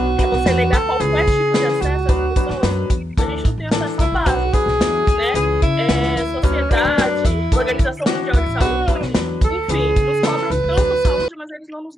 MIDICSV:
0, 0, Header, 1, 5, 480
1, 0, Start_track
1, 0, Tempo, 542495
1, 1850, Time_signature, 4, 2, 24, 8
1, 9981, End_track
2, 0, Start_track
2, 0, Title_t, "Tenor saxophone"
2, 0, Program_c, 0, 66
2, 0, Note_on_c, 0, 66, 109
2, 649, Note_on_c, 0, 69, 102
2, 662, Note_off_c, 0, 66, 0
2, 887, Note_on_c, 0, 68, 107
2, 900, Note_off_c, 0, 69, 0
2, 1599, Note_on_c, 0, 66, 94
2, 1612, Note_off_c, 0, 68, 0
2, 2565, Note_off_c, 0, 66, 0
2, 3540, Note_on_c, 0, 64, 96
2, 3774, Note_on_c, 0, 66, 107
2, 3788, Note_off_c, 0, 64, 0
2, 4014, Note_on_c, 0, 68, 123
2, 4027, Note_off_c, 0, 66, 0
2, 4733, Note_off_c, 0, 68, 0
2, 4739, Note_on_c, 0, 68, 107
2, 4959, Note_off_c, 0, 68, 0
2, 4979, Note_on_c, 0, 64, 104
2, 5422, Note_off_c, 0, 64, 0
2, 5459, Note_on_c, 0, 64, 95
2, 5693, Note_on_c, 0, 61, 96
2, 5707, Note_off_c, 0, 64, 0
2, 5932, Note_on_c, 0, 62, 99
2, 5945, Note_off_c, 0, 61, 0
2, 6417, Note_on_c, 0, 64, 89
2, 6430, Note_off_c, 0, 62, 0
2, 7135, Note_off_c, 0, 64, 0
2, 7380, Note_on_c, 0, 64, 94
2, 7600, Note_off_c, 0, 64, 0
2, 7622, Note_on_c, 0, 66, 115
2, 8064, Note_off_c, 0, 66, 0
2, 8353, Note_on_c, 0, 69, 90
2, 8587, Note_on_c, 0, 68, 98
2, 8600, Note_off_c, 0, 69, 0
2, 9063, Note_on_c, 0, 69, 96
2, 9077, Note_off_c, 0, 68, 0
2, 9299, Note_on_c, 0, 71, 111
2, 9313, Note_off_c, 0, 69, 0
2, 9981, Note_off_c, 0, 71, 0
2, 9981, End_track
3, 0, Start_track
3, 0, Title_t, "Grand piano"
3, 0, Program_c, 1, 0
3, 162, Note_on_c, 1, 54, 77
3, 163, Note_on_c, 1, 62, 68
3, 163, Note_on_c, 1, 71, 84
3, 287, Note_off_c, 1, 54, 0
3, 288, Note_off_c, 1, 62, 0
3, 288, Note_off_c, 1, 71, 0
3, 405, Note_on_c, 1, 54, 74
3, 408, Note_on_c, 1, 62, 72
3, 409, Note_on_c, 1, 71, 87
3, 651, Note_off_c, 1, 54, 0
3, 652, Note_off_c, 1, 62, 0
3, 652, Note_off_c, 1, 71, 0
3, 882, Note_on_c, 1, 52, 72
3, 886, Note_on_c, 1, 61, 67
3, 887, Note_on_c, 1, 71, 81
3, 1129, Note_off_c, 1, 52, 0
3, 1131, Note_off_c, 1, 61, 0
3, 1131, Note_off_c, 1, 71, 0
3, 1366, Note_on_c, 1, 52, 77
3, 1369, Note_on_c, 1, 71, 85
3, 1370, Note_on_c, 1, 61, 72
3, 1611, Note_off_c, 1, 52, 0
3, 1612, Note_off_c, 1, 71, 0
3, 1613, Note_off_c, 1, 61, 0
3, 1851, Note_on_c, 1, 54, 87
3, 1851, Note_on_c, 1, 62, 84
3, 1852, Note_on_c, 1, 71, 97
3, 1972, Note_off_c, 1, 54, 0
3, 1972, Note_off_c, 1, 62, 0
3, 1973, Note_off_c, 1, 71, 0
3, 2094, Note_on_c, 1, 54, 75
3, 2095, Note_on_c, 1, 62, 67
3, 2095, Note_on_c, 1, 71, 78
3, 2214, Note_off_c, 1, 54, 0
3, 2214, Note_off_c, 1, 62, 0
3, 2214, Note_off_c, 1, 71, 0
3, 2330, Note_on_c, 1, 54, 86
3, 2331, Note_on_c, 1, 62, 77
3, 2332, Note_on_c, 1, 71, 95
3, 2573, Note_off_c, 1, 54, 0
3, 2574, Note_off_c, 1, 62, 0
3, 2574, Note_off_c, 1, 71, 0
3, 2814, Note_on_c, 1, 52, 83
3, 2817, Note_on_c, 1, 62, 76
3, 2818, Note_on_c, 1, 69, 98
3, 3055, Note_off_c, 1, 52, 0
3, 3057, Note_off_c, 1, 62, 0
3, 3058, Note_off_c, 1, 69, 0
3, 3290, Note_on_c, 1, 52, 91
3, 3292, Note_on_c, 1, 69, 97
3, 3293, Note_on_c, 1, 62, 86
3, 3534, Note_off_c, 1, 52, 0
3, 3535, Note_off_c, 1, 62, 0
3, 3535, Note_off_c, 1, 69, 0
3, 3771, Note_on_c, 1, 54, 95
3, 3772, Note_on_c, 1, 62, 87
3, 3775, Note_on_c, 1, 71, 104
3, 3893, Note_off_c, 1, 54, 0
3, 3893, Note_off_c, 1, 62, 0
3, 3895, Note_off_c, 1, 71, 0
3, 4012, Note_on_c, 1, 62, 65
3, 4014, Note_on_c, 1, 54, 68
3, 4015, Note_on_c, 1, 71, 79
3, 4133, Note_off_c, 1, 62, 0
3, 4134, Note_off_c, 1, 54, 0
3, 4135, Note_off_c, 1, 71, 0
3, 4253, Note_on_c, 1, 54, 73
3, 4254, Note_on_c, 1, 62, 72
3, 4254, Note_on_c, 1, 64, 79
3, 4495, Note_off_c, 1, 54, 0
3, 4496, Note_off_c, 1, 62, 0
3, 4496, Note_off_c, 1, 64, 0
3, 4736, Note_on_c, 1, 52, 76
3, 4736, Note_on_c, 1, 61, 65
3, 4739, Note_on_c, 1, 71, 81
3, 4977, Note_off_c, 1, 52, 0
3, 4977, Note_off_c, 1, 61, 0
3, 4979, Note_off_c, 1, 71, 0
3, 5210, Note_on_c, 1, 52, 75
3, 5213, Note_on_c, 1, 61, 66
3, 5214, Note_on_c, 1, 71, 80
3, 5454, Note_off_c, 1, 52, 0
3, 5455, Note_off_c, 1, 61, 0
3, 5456, Note_off_c, 1, 71, 0
3, 5695, Note_on_c, 1, 54, 98
3, 5695, Note_on_c, 1, 62, 81
3, 5699, Note_on_c, 1, 71, 99
3, 5815, Note_off_c, 1, 54, 0
3, 5815, Note_off_c, 1, 62, 0
3, 5817, Note_off_c, 1, 71, 0
3, 5934, Note_on_c, 1, 54, 73
3, 5936, Note_on_c, 1, 71, 81
3, 5937, Note_on_c, 1, 62, 72
3, 6055, Note_off_c, 1, 54, 0
3, 6055, Note_off_c, 1, 71, 0
3, 6056, Note_off_c, 1, 62, 0
3, 6176, Note_on_c, 1, 54, 82
3, 6178, Note_on_c, 1, 62, 73
3, 6180, Note_on_c, 1, 71, 86
3, 6417, Note_off_c, 1, 54, 0
3, 6418, Note_off_c, 1, 62, 0
3, 6419, Note_off_c, 1, 71, 0
3, 6654, Note_on_c, 1, 52, 75
3, 6659, Note_on_c, 1, 62, 68
3, 6660, Note_on_c, 1, 69, 81
3, 6897, Note_off_c, 1, 52, 0
3, 6899, Note_off_c, 1, 62, 0
3, 6899, Note_off_c, 1, 69, 0
3, 7133, Note_on_c, 1, 52, 92
3, 7137, Note_on_c, 1, 62, 81
3, 7138, Note_on_c, 1, 66, 104
3, 7376, Note_off_c, 1, 52, 0
3, 7378, Note_off_c, 1, 62, 0
3, 7378, Note_off_c, 1, 66, 0
3, 7615, Note_on_c, 1, 54, 88
3, 7615, Note_on_c, 1, 62, 86
3, 7618, Note_on_c, 1, 71, 102
3, 7735, Note_off_c, 1, 62, 0
3, 7736, Note_off_c, 1, 54, 0
3, 7737, Note_off_c, 1, 71, 0
3, 7855, Note_on_c, 1, 54, 74
3, 7857, Note_on_c, 1, 62, 70
3, 7859, Note_on_c, 1, 71, 85
3, 7976, Note_off_c, 1, 54, 0
3, 7976, Note_off_c, 1, 62, 0
3, 7977, Note_off_c, 1, 71, 0
3, 8087, Note_on_c, 1, 54, 71
3, 8090, Note_on_c, 1, 62, 70
3, 8092, Note_on_c, 1, 71, 84
3, 8333, Note_off_c, 1, 54, 0
3, 8334, Note_off_c, 1, 62, 0
3, 8335, Note_off_c, 1, 71, 0
3, 8576, Note_on_c, 1, 71, 77
3, 8577, Note_on_c, 1, 52, 74
3, 8577, Note_on_c, 1, 61, 62
3, 8817, Note_off_c, 1, 71, 0
3, 8818, Note_off_c, 1, 52, 0
3, 8818, Note_off_c, 1, 61, 0
3, 9054, Note_on_c, 1, 52, 76
3, 9054, Note_on_c, 1, 71, 86
3, 9055, Note_on_c, 1, 61, 67
3, 9296, Note_off_c, 1, 52, 0
3, 9296, Note_off_c, 1, 61, 0
3, 9296, Note_off_c, 1, 71, 0
3, 9530, Note_on_c, 1, 54, 86
3, 9530, Note_on_c, 1, 62, 78
3, 9531, Note_on_c, 1, 71, 96
3, 9652, Note_off_c, 1, 62, 0
3, 9653, Note_off_c, 1, 54, 0
3, 9653, Note_off_c, 1, 71, 0
3, 9772, Note_on_c, 1, 54, 69
3, 9772, Note_on_c, 1, 62, 70
3, 9775, Note_on_c, 1, 71, 80
3, 9893, Note_off_c, 1, 54, 0
3, 9893, Note_off_c, 1, 62, 0
3, 9895, Note_off_c, 1, 71, 0
3, 9981, End_track
4, 0, Start_track
4, 0, Title_t, "Upright bass"
4, 0, Program_c, 2, 32
4, 0, Note_on_c, 2, 35, 109
4, 122, Note_off_c, 2, 35, 0
4, 284, Note_on_c, 2, 35, 84
4, 383, Note_off_c, 2, 35, 0
4, 403, Note_on_c, 2, 40, 104
4, 600, Note_off_c, 2, 40, 0
4, 645, Note_on_c, 2, 38, 93
4, 841, Note_off_c, 2, 38, 0
4, 883, Note_on_c, 2, 37, 103
4, 1080, Note_off_c, 2, 37, 0
4, 1130, Note_on_c, 2, 49, 98
4, 1518, Note_off_c, 2, 49, 0
4, 1605, Note_on_c, 2, 37, 87
4, 1801, Note_off_c, 2, 37, 0
4, 1847, Note_on_c, 2, 38, 95
4, 2043, Note_off_c, 2, 38, 0
4, 2204, Note_on_c, 2, 38, 98
4, 2304, Note_off_c, 2, 38, 0
4, 2327, Note_on_c, 2, 42, 100
4, 2523, Note_off_c, 2, 42, 0
4, 2564, Note_on_c, 2, 40, 79
4, 2761, Note_off_c, 2, 40, 0
4, 2810, Note_on_c, 2, 38, 104
4, 3004, Note_off_c, 2, 38, 0
4, 3052, Note_on_c, 2, 45, 95
4, 3149, Note_off_c, 2, 45, 0
4, 3164, Note_on_c, 2, 33, 80
4, 3361, Note_off_c, 2, 33, 0
4, 3530, Note_on_c, 2, 37, 82
4, 3627, Note_off_c, 2, 37, 0
4, 3645, Note_on_c, 2, 33, 85
4, 3744, Note_off_c, 2, 33, 0
4, 3770, Note_on_c, 2, 35, 105
4, 3965, Note_off_c, 2, 35, 0
4, 4123, Note_on_c, 2, 35, 93
4, 4224, Note_off_c, 2, 35, 0
4, 4244, Note_on_c, 2, 40, 98
4, 4442, Note_off_c, 2, 40, 0
4, 4488, Note_on_c, 2, 38, 83
4, 4684, Note_off_c, 2, 38, 0
4, 4725, Note_on_c, 2, 37, 99
4, 4922, Note_off_c, 2, 37, 0
4, 4974, Note_on_c, 2, 49, 105
4, 5167, Note_off_c, 2, 49, 0
4, 5210, Note_on_c, 2, 37, 104
4, 5405, Note_off_c, 2, 37, 0
4, 5450, Note_on_c, 2, 38, 96
4, 5645, Note_off_c, 2, 38, 0
4, 5692, Note_on_c, 2, 38, 108
4, 5886, Note_off_c, 2, 38, 0
4, 6050, Note_on_c, 2, 38, 101
4, 6148, Note_off_c, 2, 38, 0
4, 6169, Note_on_c, 2, 42, 90
4, 6365, Note_off_c, 2, 42, 0
4, 6412, Note_on_c, 2, 40, 85
4, 6607, Note_off_c, 2, 40, 0
4, 6652, Note_on_c, 2, 38, 94
4, 6846, Note_off_c, 2, 38, 0
4, 6895, Note_on_c, 2, 50, 92
4, 7185, Note_off_c, 2, 50, 0
4, 7375, Note_on_c, 2, 38, 107
4, 7471, Note_off_c, 2, 38, 0
4, 7489, Note_on_c, 2, 33, 93
4, 7587, Note_off_c, 2, 33, 0
4, 7612, Note_on_c, 2, 35, 97
4, 7807, Note_off_c, 2, 35, 0
4, 7970, Note_on_c, 2, 35, 89
4, 8068, Note_off_c, 2, 35, 0
4, 8090, Note_on_c, 2, 40, 92
4, 8285, Note_off_c, 2, 40, 0
4, 8330, Note_on_c, 2, 38, 94
4, 8525, Note_off_c, 2, 38, 0
4, 8568, Note_on_c, 2, 37, 98
4, 8764, Note_off_c, 2, 37, 0
4, 8814, Note_on_c, 2, 49, 100
4, 9105, Note_off_c, 2, 49, 0
4, 9291, Note_on_c, 2, 37, 103
4, 9389, Note_off_c, 2, 37, 0
4, 9412, Note_on_c, 2, 37, 85
4, 9509, Note_off_c, 2, 37, 0
4, 9535, Note_on_c, 2, 38, 102
4, 9728, Note_off_c, 2, 38, 0
4, 9891, Note_on_c, 2, 38, 86
4, 9981, Note_off_c, 2, 38, 0
4, 9981, End_track
5, 0, Start_track
5, 0, Title_t, "Drums"
5, 166, Note_on_c, 9, 42, 64
5, 168, Note_on_c, 9, 36, 86
5, 254, Note_off_c, 9, 42, 0
5, 257, Note_off_c, 9, 36, 0
5, 293, Note_on_c, 9, 38, 32
5, 382, Note_off_c, 9, 38, 0
5, 408, Note_on_c, 9, 38, 110
5, 410, Note_on_c, 9, 42, 85
5, 497, Note_off_c, 9, 38, 0
5, 498, Note_off_c, 9, 42, 0
5, 645, Note_on_c, 9, 36, 93
5, 648, Note_on_c, 9, 42, 88
5, 734, Note_off_c, 9, 36, 0
5, 737, Note_off_c, 9, 42, 0
5, 886, Note_on_c, 9, 42, 87
5, 975, Note_off_c, 9, 42, 0
5, 1126, Note_on_c, 9, 42, 71
5, 1130, Note_on_c, 9, 36, 86
5, 1214, Note_off_c, 9, 42, 0
5, 1218, Note_off_c, 9, 36, 0
5, 1365, Note_on_c, 9, 38, 112
5, 1368, Note_on_c, 9, 42, 80
5, 1454, Note_off_c, 9, 38, 0
5, 1456, Note_off_c, 9, 42, 0
5, 1487, Note_on_c, 9, 38, 38
5, 1575, Note_off_c, 9, 38, 0
5, 1610, Note_on_c, 9, 42, 68
5, 1698, Note_off_c, 9, 42, 0
5, 1846, Note_on_c, 9, 42, 88
5, 1848, Note_on_c, 9, 36, 103
5, 1935, Note_off_c, 9, 42, 0
5, 1936, Note_off_c, 9, 36, 0
5, 2087, Note_on_c, 9, 42, 67
5, 2089, Note_on_c, 9, 36, 93
5, 2176, Note_off_c, 9, 42, 0
5, 2178, Note_off_c, 9, 36, 0
5, 2212, Note_on_c, 9, 38, 30
5, 2301, Note_off_c, 9, 38, 0
5, 2327, Note_on_c, 9, 38, 111
5, 2329, Note_on_c, 9, 42, 85
5, 2416, Note_off_c, 9, 38, 0
5, 2417, Note_off_c, 9, 42, 0
5, 2566, Note_on_c, 9, 36, 87
5, 2566, Note_on_c, 9, 42, 92
5, 2654, Note_off_c, 9, 36, 0
5, 2655, Note_off_c, 9, 42, 0
5, 2809, Note_on_c, 9, 36, 99
5, 2812, Note_on_c, 9, 42, 97
5, 2898, Note_off_c, 9, 36, 0
5, 2900, Note_off_c, 9, 42, 0
5, 3052, Note_on_c, 9, 36, 83
5, 3052, Note_on_c, 9, 42, 71
5, 3140, Note_off_c, 9, 42, 0
5, 3141, Note_off_c, 9, 36, 0
5, 3287, Note_on_c, 9, 38, 117
5, 3289, Note_on_c, 9, 42, 83
5, 3375, Note_off_c, 9, 38, 0
5, 3378, Note_off_c, 9, 42, 0
5, 3411, Note_on_c, 9, 38, 37
5, 3500, Note_off_c, 9, 38, 0
5, 3532, Note_on_c, 9, 36, 93
5, 3537, Note_on_c, 9, 42, 69
5, 3620, Note_off_c, 9, 36, 0
5, 3625, Note_off_c, 9, 42, 0
5, 3771, Note_on_c, 9, 36, 107
5, 3773, Note_on_c, 9, 42, 89
5, 3860, Note_off_c, 9, 36, 0
5, 3861, Note_off_c, 9, 42, 0
5, 4010, Note_on_c, 9, 42, 69
5, 4013, Note_on_c, 9, 36, 92
5, 4099, Note_off_c, 9, 42, 0
5, 4101, Note_off_c, 9, 36, 0
5, 4139, Note_on_c, 9, 38, 34
5, 4227, Note_off_c, 9, 38, 0
5, 4255, Note_on_c, 9, 38, 113
5, 4257, Note_on_c, 9, 42, 91
5, 4344, Note_off_c, 9, 38, 0
5, 4345, Note_off_c, 9, 42, 0
5, 4489, Note_on_c, 9, 36, 101
5, 4494, Note_on_c, 9, 42, 83
5, 4578, Note_off_c, 9, 36, 0
5, 4582, Note_off_c, 9, 42, 0
5, 4734, Note_on_c, 9, 42, 95
5, 4823, Note_off_c, 9, 42, 0
5, 4973, Note_on_c, 9, 42, 70
5, 4975, Note_on_c, 9, 36, 80
5, 5061, Note_off_c, 9, 42, 0
5, 5064, Note_off_c, 9, 36, 0
5, 5209, Note_on_c, 9, 38, 109
5, 5211, Note_on_c, 9, 42, 84
5, 5297, Note_off_c, 9, 38, 0
5, 5300, Note_off_c, 9, 42, 0
5, 5334, Note_on_c, 9, 38, 41
5, 5422, Note_off_c, 9, 38, 0
5, 5458, Note_on_c, 9, 42, 77
5, 5547, Note_off_c, 9, 42, 0
5, 5694, Note_on_c, 9, 36, 103
5, 5695, Note_on_c, 9, 42, 82
5, 5783, Note_off_c, 9, 36, 0
5, 5784, Note_off_c, 9, 42, 0
5, 5936, Note_on_c, 9, 36, 89
5, 5936, Note_on_c, 9, 42, 65
5, 6024, Note_off_c, 9, 36, 0
5, 6025, Note_off_c, 9, 42, 0
5, 6176, Note_on_c, 9, 38, 110
5, 6178, Note_on_c, 9, 42, 82
5, 6265, Note_off_c, 9, 38, 0
5, 6266, Note_off_c, 9, 42, 0
5, 6412, Note_on_c, 9, 36, 97
5, 6415, Note_on_c, 9, 42, 89
5, 6501, Note_off_c, 9, 36, 0
5, 6503, Note_off_c, 9, 42, 0
5, 6653, Note_on_c, 9, 36, 104
5, 6653, Note_on_c, 9, 42, 93
5, 6741, Note_off_c, 9, 42, 0
5, 6742, Note_off_c, 9, 36, 0
5, 6893, Note_on_c, 9, 42, 72
5, 6896, Note_on_c, 9, 36, 89
5, 6981, Note_off_c, 9, 42, 0
5, 6985, Note_off_c, 9, 36, 0
5, 7131, Note_on_c, 9, 38, 117
5, 7134, Note_on_c, 9, 42, 88
5, 7220, Note_off_c, 9, 38, 0
5, 7222, Note_off_c, 9, 42, 0
5, 7375, Note_on_c, 9, 36, 99
5, 7381, Note_on_c, 9, 42, 74
5, 7463, Note_off_c, 9, 36, 0
5, 7469, Note_off_c, 9, 42, 0
5, 7614, Note_on_c, 9, 36, 106
5, 7615, Note_on_c, 9, 42, 94
5, 7703, Note_off_c, 9, 36, 0
5, 7704, Note_off_c, 9, 42, 0
5, 7856, Note_on_c, 9, 36, 85
5, 7856, Note_on_c, 9, 42, 66
5, 7944, Note_off_c, 9, 36, 0
5, 7945, Note_off_c, 9, 42, 0
5, 7980, Note_on_c, 9, 38, 33
5, 8068, Note_off_c, 9, 38, 0
5, 8092, Note_on_c, 9, 38, 110
5, 8094, Note_on_c, 9, 42, 84
5, 8181, Note_off_c, 9, 38, 0
5, 8182, Note_off_c, 9, 42, 0
5, 8330, Note_on_c, 9, 36, 95
5, 8330, Note_on_c, 9, 42, 85
5, 8418, Note_off_c, 9, 36, 0
5, 8418, Note_off_c, 9, 42, 0
5, 8574, Note_on_c, 9, 42, 98
5, 8662, Note_off_c, 9, 42, 0
5, 8813, Note_on_c, 9, 42, 73
5, 8816, Note_on_c, 9, 36, 80
5, 8902, Note_off_c, 9, 42, 0
5, 8905, Note_off_c, 9, 36, 0
5, 9054, Note_on_c, 9, 38, 104
5, 9057, Note_on_c, 9, 42, 85
5, 9142, Note_off_c, 9, 38, 0
5, 9145, Note_off_c, 9, 42, 0
5, 9176, Note_on_c, 9, 38, 40
5, 9264, Note_off_c, 9, 38, 0
5, 9302, Note_on_c, 9, 42, 73
5, 9390, Note_off_c, 9, 42, 0
5, 9532, Note_on_c, 9, 42, 87
5, 9534, Note_on_c, 9, 36, 103
5, 9621, Note_off_c, 9, 42, 0
5, 9623, Note_off_c, 9, 36, 0
5, 9776, Note_on_c, 9, 36, 93
5, 9776, Note_on_c, 9, 42, 67
5, 9864, Note_off_c, 9, 42, 0
5, 9865, Note_off_c, 9, 36, 0
5, 9899, Note_on_c, 9, 38, 35
5, 9981, Note_off_c, 9, 38, 0
5, 9981, End_track
0, 0, End_of_file